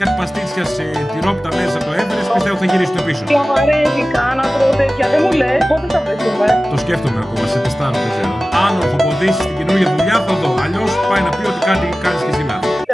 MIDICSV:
0, 0, Header, 1, 5, 480
1, 0, Start_track
1, 0, Key_signature, 1, "major"
1, 0, Tempo, 292113
1, 95, Time_signature, 4, 2, 24, 8
1, 21109, End_track
2, 0, Start_track
2, 0, Title_t, "Resonator guitar played with a steel bar"
2, 0, Program_c, 0, 25
2, 13540, Note_on_c, 0, 64, 86
2, 15392, Note_off_c, 0, 64, 0
2, 15446, Note_on_c, 0, 66, 97
2, 17306, Note_off_c, 0, 66, 0
2, 17374, Note_on_c, 0, 67, 97
2, 17858, Note_off_c, 0, 67, 0
2, 17864, Note_on_c, 0, 71, 108
2, 19236, Note_off_c, 0, 71, 0
2, 19307, Note_on_c, 0, 69, 103
2, 20945, Note_off_c, 0, 69, 0
2, 21109, End_track
3, 0, Start_track
3, 0, Title_t, "Five-string banjo"
3, 0, Program_c, 1, 105
3, 113, Note_on_c, 1, 78, 110
3, 349, Note_off_c, 1, 78, 0
3, 356, Note_on_c, 1, 62, 57
3, 573, Note_off_c, 1, 62, 0
3, 573, Note_on_c, 1, 62, 61
3, 839, Note_off_c, 1, 62, 0
3, 839, Note_on_c, 1, 62, 56
3, 1077, Note_off_c, 1, 62, 0
3, 1084, Note_on_c, 1, 74, 101
3, 1318, Note_on_c, 1, 50, 58
3, 1562, Note_off_c, 1, 74, 0
3, 1575, Note_on_c, 1, 69, 87
3, 1794, Note_on_c, 1, 57, 60
3, 1969, Note_off_c, 1, 50, 0
3, 2010, Note_off_c, 1, 57, 0
3, 2020, Note_off_c, 1, 69, 0
3, 2026, Note_on_c, 1, 71, 89
3, 2489, Note_on_c, 1, 59, 60
3, 2713, Note_off_c, 1, 71, 0
3, 2758, Note_on_c, 1, 67, 56
3, 2974, Note_on_c, 1, 55, 66
3, 3183, Note_off_c, 1, 59, 0
3, 3271, Note_on_c, 1, 71, 94
3, 3408, Note_off_c, 1, 67, 0
3, 3449, Note_on_c, 1, 62, 61
3, 3665, Note_off_c, 1, 55, 0
3, 3718, Note_on_c, 1, 55, 59
3, 3929, Note_off_c, 1, 62, 0
3, 3931, Note_off_c, 1, 55, 0
3, 3947, Note_off_c, 1, 71, 0
3, 3954, Note_on_c, 1, 74, 108
3, 4208, Note_on_c, 1, 62, 58
3, 4414, Note_off_c, 1, 74, 0
3, 4421, Note_on_c, 1, 78, 97
3, 4662, Note_off_c, 1, 62, 0
3, 4681, Note_on_c, 1, 62, 60
3, 4898, Note_off_c, 1, 78, 0
3, 4904, Note_on_c, 1, 74, 97
3, 5166, Note_on_c, 1, 50, 60
3, 5329, Note_off_c, 1, 62, 0
3, 5380, Note_on_c, 1, 62, 61
3, 5646, Note_on_c, 1, 57, 62
3, 5811, Note_off_c, 1, 50, 0
3, 5848, Note_off_c, 1, 62, 0
3, 5854, Note_off_c, 1, 57, 0
3, 5855, Note_on_c, 1, 76, 106
3, 5885, Note_off_c, 1, 74, 0
3, 6124, Note_on_c, 1, 67, 60
3, 6328, Note_on_c, 1, 72, 88
3, 6346, Note_off_c, 1, 76, 0
3, 6589, Note_on_c, 1, 64, 59
3, 6770, Note_off_c, 1, 67, 0
3, 6775, Note_off_c, 1, 72, 0
3, 6811, Note_on_c, 1, 67, 76
3, 7084, Note_on_c, 1, 55, 58
3, 7243, Note_off_c, 1, 64, 0
3, 7274, Note_off_c, 1, 67, 0
3, 7294, Note_on_c, 1, 67, 60
3, 7543, Note_off_c, 1, 55, 0
3, 7562, Note_on_c, 1, 55, 62
3, 7749, Note_off_c, 1, 55, 0
3, 7768, Note_on_c, 1, 55, 77
3, 7771, Note_off_c, 1, 67, 0
3, 8034, Note_on_c, 1, 71, 91
3, 8237, Note_off_c, 1, 55, 0
3, 8256, Note_on_c, 1, 55, 61
3, 8528, Note_on_c, 1, 67, 59
3, 8731, Note_off_c, 1, 71, 0
3, 8738, Note_on_c, 1, 74, 93
3, 8946, Note_off_c, 1, 55, 0
3, 9004, Note_on_c, 1, 55, 62
3, 9173, Note_off_c, 1, 67, 0
3, 9212, Note_off_c, 1, 74, 0
3, 9219, Note_on_c, 1, 79, 108
3, 9466, Note_off_c, 1, 55, 0
3, 9486, Note_on_c, 1, 55, 62
3, 9694, Note_off_c, 1, 55, 0
3, 9696, Note_on_c, 1, 74, 99
3, 9708, Note_off_c, 1, 79, 0
3, 9960, Note_on_c, 1, 62, 56
3, 10166, Note_on_c, 1, 57, 62
3, 10417, Note_off_c, 1, 62, 0
3, 10436, Note_on_c, 1, 62, 58
3, 10662, Note_off_c, 1, 62, 0
3, 10669, Note_on_c, 1, 78, 105
3, 10681, Note_off_c, 1, 74, 0
3, 10861, Note_off_c, 1, 57, 0
3, 10913, Note_on_c, 1, 57, 60
3, 11129, Note_off_c, 1, 78, 0
3, 11136, Note_on_c, 1, 74, 90
3, 11380, Note_off_c, 1, 57, 0
3, 11400, Note_on_c, 1, 57, 59
3, 11579, Note_off_c, 1, 74, 0
3, 11611, Note_off_c, 1, 57, 0
3, 11633, Note_on_c, 1, 71, 81
3, 11865, Note_off_c, 1, 71, 0
3, 11871, Note_on_c, 1, 62, 60
3, 12095, Note_on_c, 1, 55, 60
3, 12364, Note_on_c, 1, 67, 58
3, 12525, Note_off_c, 1, 62, 0
3, 12569, Note_on_c, 1, 62, 68
3, 12786, Note_off_c, 1, 55, 0
3, 12838, Note_on_c, 1, 55, 63
3, 13012, Note_off_c, 1, 67, 0
3, 13047, Note_on_c, 1, 59, 64
3, 13263, Note_off_c, 1, 62, 0
3, 13297, Note_off_c, 1, 55, 0
3, 13317, Note_on_c, 1, 55, 61
3, 13516, Note_off_c, 1, 59, 0
3, 13531, Note_off_c, 1, 55, 0
3, 13536, Note_on_c, 1, 59, 64
3, 13817, Note_on_c, 1, 66, 78
3, 14027, Note_off_c, 1, 66, 0
3, 14038, Note_on_c, 1, 67, 85
3, 14227, Note_off_c, 1, 59, 0
3, 14281, Note_on_c, 1, 69, 82
3, 14299, Note_off_c, 1, 67, 0
3, 14500, Note_off_c, 1, 69, 0
3, 14509, Note_on_c, 1, 71, 91
3, 14773, Note_off_c, 1, 71, 0
3, 14780, Note_on_c, 1, 76, 102
3, 14966, Note_on_c, 1, 55, 74
3, 15217, Note_off_c, 1, 76, 0
3, 15248, Note_on_c, 1, 76, 97
3, 15450, Note_off_c, 1, 55, 0
3, 15451, Note_on_c, 1, 74, 107
3, 15463, Note_off_c, 1, 76, 0
3, 15719, Note_on_c, 1, 62, 56
3, 15899, Note_off_c, 1, 74, 0
3, 15918, Note_on_c, 1, 74, 97
3, 16199, Note_off_c, 1, 62, 0
3, 16201, Note_off_c, 1, 74, 0
3, 16206, Note_on_c, 1, 78, 106
3, 16402, Note_off_c, 1, 78, 0
3, 16418, Note_on_c, 1, 76, 99
3, 16675, Note_on_c, 1, 74, 109
3, 16691, Note_off_c, 1, 76, 0
3, 16902, Note_on_c, 1, 57, 73
3, 17170, Note_on_c, 1, 66, 86
3, 17173, Note_off_c, 1, 74, 0
3, 17379, Note_off_c, 1, 57, 0
3, 17384, Note_on_c, 1, 67, 92
3, 17386, Note_off_c, 1, 66, 0
3, 17641, Note_on_c, 1, 62, 60
3, 17858, Note_on_c, 1, 55, 60
3, 18075, Note_off_c, 1, 67, 0
3, 18133, Note_on_c, 1, 59, 60
3, 18293, Note_off_c, 1, 62, 0
3, 18348, Note_on_c, 1, 62, 67
3, 18551, Note_off_c, 1, 55, 0
3, 18607, Note_off_c, 1, 62, 0
3, 18613, Note_on_c, 1, 71, 107
3, 18779, Note_off_c, 1, 59, 0
3, 18829, Note_on_c, 1, 59, 63
3, 19056, Note_off_c, 1, 71, 0
3, 19096, Note_on_c, 1, 76, 114
3, 19304, Note_off_c, 1, 59, 0
3, 19314, Note_on_c, 1, 62, 65
3, 19585, Note_off_c, 1, 76, 0
3, 19596, Note_on_c, 1, 74, 104
3, 19793, Note_off_c, 1, 74, 0
3, 19800, Note_on_c, 1, 71, 99
3, 20000, Note_off_c, 1, 62, 0
3, 20061, Note_on_c, 1, 57, 67
3, 20259, Note_off_c, 1, 71, 0
3, 20266, Note_on_c, 1, 69, 95
3, 20522, Note_off_c, 1, 69, 0
3, 20528, Note_on_c, 1, 66, 89
3, 20704, Note_off_c, 1, 57, 0
3, 20747, Note_off_c, 1, 66, 0
3, 20753, Note_on_c, 1, 69, 87
3, 21015, Note_off_c, 1, 69, 0
3, 21022, Note_on_c, 1, 62, 60
3, 21109, Note_off_c, 1, 62, 0
3, 21109, End_track
4, 0, Start_track
4, 0, Title_t, "Steel-string acoustic guitar"
4, 0, Program_c, 2, 25
4, 85, Note_on_c, 2, 50, 89
4, 551, Note_off_c, 2, 50, 0
4, 571, Note_on_c, 2, 50, 87
4, 580, Note_on_c, 2, 57, 80
4, 585, Note_on_c, 2, 62, 92
4, 593, Note_on_c, 2, 66, 87
4, 1030, Note_off_c, 2, 50, 0
4, 1035, Note_off_c, 2, 57, 0
4, 1038, Note_off_c, 2, 62, 0
4, 1042, Note_off_c, 2, 66, 0
4, 1052, Note_on_c, 2, 47, 93
4, 1511, Note_off_c, 2, 47, 0
4, 1546, Note_on_c, 2, 45, 89
4, 1997, Note_off_c, 2, 45, 0
4, 2007, Note_on_c, 2, 43, 89
4, 2489, Note_on_c, 2, 50, 83
4, 2494, Note_on_c, 2, 55, 90
4, 2506, Note_on_c, 2, 59, 98
4, 2510, Note_on_c, 2, 67, 101
4, 2734, Note_off_c, 2, 67, 0
4, 2746, Note_off_c, 2, 50, 0
4, 2748, Note_off_c, 2, 55, 0
4, 2753, Note_on_c, 2, 67, 58
4, 2754, Note_off_c, 2, 59, 0
4, 2781, Note_on_c, 2, 59, 52
4, 2926, Note_off_c, 2, 43, 0
4, 2960, Note_off_c, 2, 67, 0
4, 2971, Note_on_c, 2, 50, 99
4, 2974, Note_off_c, 2, 59, 0
4, 3428, Note_off_c, 2, 50, 0
4, 3447, Note_on_c, 2, 50, 94
4, 3461, Note_on_c, 2, 55, 87
4, 3466, Note_on_c, 2, 59, 92
4, 3469, Note_on_c, 2, 67, 96
4, 3907, Note_off_c, 2, 50, 0
4, 3914, Note_off_c, 2, 55, 0
4, 3917, Note_off_c, 2, 59, 0
4, 3918, Note_off_c, 2, 67, 0
4, 3952, Note_on_c, 2, 50, 83
4, 4384, Note_off_c, 2, 50, 0
4, 4403, Note_on_c, 2, 50, 80
4, 4419, Note_on_c, 2, 57, 89
4, 4426, Note_on_c, 2, 62, 87
4, 4428, Note_on_c, 2, 66, 100
4, 4655, Note_off_c, 2, 66, 0
4, 4662, Note_off_c, 2, 50, 0
4, 4670, Note_off_c, 2, 57, 0
4, 4673, Note_off_c, 2, 62, 0
4, 4674, Note_on_c, 2, 66, 59
4, 4697, Note_on_c, 2, 62, 45
4, 4880, Note_off_c, 2, 66, 0
4, 4891, Note_off_c, 2, 62, 0
4, 4901, Note_on_c, 2, 45, 99
4, 5370, Note_on_c, 2, 50, 84
4, 5378, Note_on_c, 2, 57, 88
4, 5385, Note_on_c, 2, 62, 86
4, 5395, Note_on_c, 2, 66, 92
4, 5812, Note_off_c, 2, 45, 0
4, 5828, Note_off_c, 2, 50, 0
4, 5832, Note_off_c, 2, 57, 0
4, 5835, Note_off_c, 2, 62, 0
4, 5840, Note_off_c, 2, 66, 0
4, 5870, Note_on_c, 2, 48, 87
4, 6325, Note_on_c, 2, 52, 84
4, 6341, Note_on_c, 2, 55, 92
4, 6346, Note_on_c, 2, 60, 94
4, 6349, Note_on_c, 2, 64, 96
4, 6578, Note_off_c, 2, 64, 0
4, 6582, Note_off_c, 2, 52, 0
4, 6590, Note_off_c, 2, 55, 0
4, 6593, Note_off_c, 2, 60, 0
4, 6598, Note_on_c, 2, 64, 57
4, 6623, Note_on_c, 2, 60, 49
4, 6776, Note_off_c, 2, 48, 0
4, 6801, Note_off_c, 2, 64, 0
4, 6814, Note_off_c, 2, 60, 0
4, 6820, Note_on_c, 2, 43, 101
4, 7281, Note_on_c, 2, 52, 86
4, 7288, Note_on_c, 2, 55, 90
4, 7297, Note_on_c, 2, 60, 91
4, 7309, Note_on_c, 2, 64, 95
4, 7732, Note_off_c, 2, 43, 0
4, 7743, Note_off_c, 2, 52, 0
4, 7747, Note_off_c, 2, 55, 0
4, 7751, Note_off_c, 2, 60, 0
4, 7757, Note_off_c, 2, 64, 0
4, 7764, Note_on_c, 2, 43, 87
4, 8255, Note_on_c, 2, 50, 85
4, 8261, Note_on_c, 2, 55, 84
4, 8271, Note_on_c, 2, 59, 95
4, 8273, Note_on_c, 2, 67, 88
4, 8496, Note_off_c, 2, 67, 0
4, 8508, Note_off_c, 2, 50, 0
4, 8510, Note_off_c, 2, 55, 0
4, 8515, Note_off_c, 2, 59, 0
4, 8516, Note_on_c, 2, 67, 65
4, 8545, Note_on_c, 2, 59, 54
4, 8683, Note_off_c, 2, 43, 0
4, 8720, Note_off_c, 2, 67, 0
4, 8735, Note_off_c, 2, 59, 0
4, 8745, Note_on_c, 2, 47, 95
4, 9196, Note_off_c, 2, 47, 0
4, 9228, Note_on_c, 2, 48, 90
4, 9677, Note_off_c, 2, 48, 0
4, 9701, Note_on_c, 2, 50, 91
4, 10159, Note_off_c, 2, 50, 0
4, 10179, Note_on_c, 2, 50, 89
4, 10186, Note_on_c, 2, 57, 83
4, 10191, Note_on_c, 2, 60, 87
4, 10198, Note_on_c, 2, 66, 98
4, 10406, Note_off_c, 2, 66, 0
4, 10426, Note_on_c, 2, 66, 58
4, 10430, Note_off_c, 2, 50, 0
4, 10433, Note_off_c, 2, 57, 0
4, 10436, Note_off_c, 2, 60, 0
4, 10453, Note_on_c, 2, 60, 51
4, 10636, Note_off_c, 2, 66, 0
4, 10644, Note_on_c, 2, 47, 99
4, 10649, Note_off_c, 2, 60, 0
4, 11105, Note_off_c, 2, 47, 0
4, 11145, Note_on_c, 2, 45, 91
4, 11596, Note_off_c, 2, 45, 0
4, 11610, Note_on_c, 2, 43, 92
4, 12098, Note_on_c, 2, 50, 81
4, 12109, Note_on_c, 2, 55, 99
4, 12120, Note_on_c, 2, 59, 91
4, 12123, Note_on_c, 2, 67, 96
4, 12336, Note_off_c, 2, 67, 0
4, 12350, Note_off_c, 2, 50, 0
4, 12355, Note_off_c, 2, 55, 0
4, 12356, Note_on_c, 2, 67, 68
4, 12361, Note_off_c, 2, 59, 0
4, 12380, Note_on_c, 2, 59, 50
4, 12528, Note_off_c, 2, 43, 0
4, 12561, Note_off_c, 2, 67, 0
4, 12573, Note_off_c, 2, 59, 0
4, 12573, Note_on_c, 2, 50, 103
4, 13021, Note_off_c, 2, 50, 0
4, 13041, Note_on_c, 2, 50, 87
4, 13049, Note_on_c, 2, 55, 99
4, 13058, Note_on_c, 2, 59, 94
4, 13060, Note_on_c, 2, 67, 110
4, 13504, Note_off_c, 2, 50, 0
4, 13509, Note_off_c, 2, 55, 0
4, 13513, Note_off_c, 2, 59, 0
4, 13514, Note_off_c, 2, 67, 0
4, 13532, Note_on_c, 2, 40, 89
4, 13996, Note_on_c, 2, 52, 90
4, 14003, Note_on_c, 2, 55, 82
4, 14008, Note_on_c, 2, 59, 92
4, 14016, Note_on_c, 2, 66, 94
4, 14450, Note_off_c, 2, 40, 0
4, 14463, Note_off_c, 2, 52, 0
4, 14466, Note_off_c, 2, 55, 0
4, 14469, Note_off_c, 2, 59, 0
4, 14473, Note_off_c, 2, 66, 0
4, 14483, Note_on_c, 2, 47, 96
4, 14959, Note_on_c, 2, 52, 84
4, 14968, Note_on_c, 2, 55, 85
4, 14971, Note_on_c, 2, 59, 96
4, 14985, Note_on_c, 2, 66, 104
4, 15406, Note_off_c, 2, 47, 0
4, 15425, Note_off_c, 2, 52, 0
4, 15429, Note_off_c, 2, 55, 0
4, 15431, Note_off_c, 2, 59, 0
4, 15438, Note_off_c, 2, 66, 0
4, 15445, Note_on_c, 2, 50, 91
4, 15902, Note_off_c, 2, 50, 0
4, 15920, Note_on_c, 2, 57, 87
4, 15922, Note_on_c, 2, 50, 85
4, 15936, Note_on_c, 2, 62, 92
4, 15937, Note_on_c, 2, 66, 90
4, 16157, Note_off_c, 2, 66, 0
4, 16177, Note_on_c, 2, 66, 65
4, 16179, Note_off_c, 2, 62, 0
4, 16183, Note_off_c, 2, 57, 0
4, 16184, Note_off_c, 2, 50, 0
4, 16199, Note_on_c, 2, 62, 48
4, 16394, Note_off_c, 2, 66, 0
4, 16404, Note_on_c, 2, 45, 98
4, 16405, Note_off_c, 2, 62, 0
4, 16885, Note_on_c, 2, 50, 82
4, 16899, Note_on_c, 2, 62, 83
4, 16900, Note_on_c, 2, 57, 88
4, 16911, Note_on_c, 2, 66, 109
4, 17143, Note_off_c, 2, 66, 0
4, 17146, Note_off_c, 2, 50, 0
4, 17153, Note_off_c, 2, 62, 0
4, 17154, Note_off_c, 2, 57, 0
4, 17162, Note_on_c, 2, 66, 60
4, 17195, Note_on_c, 2, 62, 55
4, 17328, Note_off_c, 2, 45, 0
4, 17367, Note_off_c, 2, 66, 0
4, 17383, Note_on_c, 2, 43, 87
4, 17384, Note_off_c, 2, 62, 0
4, 17858, Note_on_c, 2, 50, 91
4, 17865, Note_on_c, 2, 55, 85
4, 17869, Note_on_c, 2, 59, 92
4, 17879, Note_on_c, 2, 67, 98
4, 18103, Note_off_c, 2, 67, 0
4, 18113, Note_off_c, 2, 50, 0
4, 18117, Note_off_c, 2, 55, 0
4, 18119, Note_off_c, 2, 59, 0
4, 18123, Note_on_c, 2, 67, 60
4, 18154, Note_on_c, 2, 59, 48
4, 18298, Note_off_c, 2, 43, 0
4, 18328, Note_off_c, 2, 67, 0
4, 18339, Note_on_c, 2, 50, 99
4, 18343, Note_off_c, 2, 59, 0
4, 18782, Note_off_c, 2, 50, 0
4, 18802, Note_on_c, 2, 50, 94
4, 18817, Note_on_c, 2, 55, 89
4, 18821, Note_on_c, 2, 59, 97
4, 18827, Note_on_c, 2, 67, 102
4, 19268, Note_off_c, 2, 50, 0
4, 19276, Note_off_c, 2, 55, 0
4, 19278, Note_off_c, 2, 59, 0
4, 19281, Note_off_c, 2, 67, 0
4, 19302, Note_on_c, 2, 50, 92
4, 19765, Note_off_c, 2, 50, 0
4, 19785, Note_on_c, 2, 50, 83
4, 19798, Note_on_c, 2, 57, 80
4, 19802, Note_on_c, 2, 62, 96
4, 19810, Note_on_c, 2, 66, 96
4, 20030, Note_off_c, 2, 66, 0
4, 20038, Note_off_c, 2, 50, 0
4, 20044, Note_off_c, 2, 57, 0
4, 20046, Note_off_c, 2, 62, 0
4, 20050, Note_on_c, 2, 66, 63
4, 20078, Note_on_c, 2, 62, 51
4, 20253, Note_off_c, 2, 66, 0
4, 20267, Note_off_c, 2, 62, 0
4, 20269, Note_on_c, 2, 45, 92
4, 20746, Note_on_c, 2, 50, 85
4, 20754, Note_on_c, 2, 57, 91
4, 20761, Note_on_c, 2, 62, 90
4, 20774, Note_on_c, 2, 66, 102
4, 20994, Note_off_c, 2, 66, 0
4, 20999, Note_off_c, 2, 50, 0
4, 21003, Note_off_c, 2, 57, 0
4, 21006, Note_off_c, 2, 62, 0
4, 21014, Note_on_c, 2, 66, 53
4, 21034, Note_on_c, 2, 62, 46
4, 21109, Note_off_c, 2, 45, 0
4, 21109, Note_off_c, 2, 62, 0
4, 21109, Note_off_c, 2, 66, 0
4, 21109, End_track
5, 0, Start_track
5, 0, Title_t, "Upright bass"
5, 0, Program_c, 3, 32
5, 76, Note_on_c, 3, 38, 95
5, 748, Note_off_c, 3, 38, 0
5, 1044, Note_on_c, 3, 33, 93
5, 1713, Note_off_c, 3, 33, 0
5, 1994, Note_on_c, 3, 31, 93
5, 2666, Note_off_c, 3, 31, 0
5, 2969, Note_on_c, 3, 38, 87
5, 3635, Note_off_c, 3, 38, 0
5, 3920, Note_on_c, 3, 38, 86
5, 4589, Note_off_c, 3, 38, 0
5, 4889, Note_on_c, 3, 33, 90
5, 5555, Note_off_c, 3, 33, 0
5, 5843, Note_on_c, 3, 36, 92
5, 6178, Note_off_c, 3, 36, 0
5, 6325, Note_on_c, 3, 36, 84
5, 6734, Note_off_c, 3, 36, 0
5, 6807, Note_on_c, 3, 35, 88
5, 7216, Note_off_c, 3, 35, 0
5, 7293, Note_on_c, 3, 33, 86
5, 7699, Note_off_c, 3, 33, 0
5, 7772, Note_on_c, 3, 31, 96
5, 8104, Note_off_c, 3, 31, 0
5, 8248, Note_on_c, 3, 33, 84
5, 8656, Note_off_c, 3, 33, 0
5, 8728, Note_on_c, 3, 35, 88
5, 9136, Note_off_c, 3, 35, 0
5, 9198, Note_on_c, 3, 36, 83
5, 9610, Note_off_c, 3, 36, 0
5, 9677, Note_on_c, 3, 38, 92
5, 10347, Note_off_c, 3, 38, 0
5, 10637, Note_on_c, 3, 35, 87
5, 11050, Note_off_c, 3, 35, 0
5, 11124, Note_on_c, 3, 33, 86
5, 11535, Note_off_c, 3, 33, 0
5, 11610, Note_on_c, 3, 31, 98
5, 12276, Note_off_c, 3, 31, 0
5, 12565, Note_on_c, 3, 38, 91
5, 13233, Note_off_c, 3, 38, 0
5, 13526, Note_on_c, 3, 40, 90
5, 13861, Note_off_c, 3, 40, 0
5, 14004, Note_on_c, 3, 43, 87
5, 14415, Note_off_c, 3, 43, 0
5, 14485, Note_on_c, 3, 42, 90
5, 14897, Note_off_c, 3, 42, 0
5, 14966, Note_on_c, 3, 40, 84
5, 15377, Note_off_c, 3, 40, 0
5, 15437, Note_on_c, 3, 38, 88
5, 16109, Note_off_c, 3, 38, 0
5, 16403, Note_on_c, 3, 33, 91
5, 17074, Note_off_c, 3, 33, 0
5, 17364, Note_on_c, 3, 31, 94
5, 18035, Note_off_c, 3, 31, 0
5, 18333, Note_on_c, 3, 38, 90
5, 19001, Note_off_c, 3, 38, 0
5, 19294, Note_on_c, 3, 38, 92
5, 19962, Note_off_c, 3, 38, 0
5, 20253, Note_on_c, 3, 40, 86
5, 20664, Note_off_c, 3, 40, 0
5, 20730, Note_on_c, 3, 38, 84
5, 21109, Note_off_c, 3, 38, 0
5, 21109, End_track
0, 0, End_of_file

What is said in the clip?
κάτι παστίτσια σε τυρόπιτα μέσα από το Everest, πιστεύω θα γυρίσει το πίσω. Διαβαρέθηκα να τρώω τέτοια. Δεν μου λες πότε θα βρεθούμε; Το σκέφτομαι ακόμα, σε τεστάρω, δεν ξέρω. Αν ορθοποδήσει την καινούργια δουλειά θα δω. Αλλιώς πάει να πει ότι κάτι κάνεις και εσύ λάθος.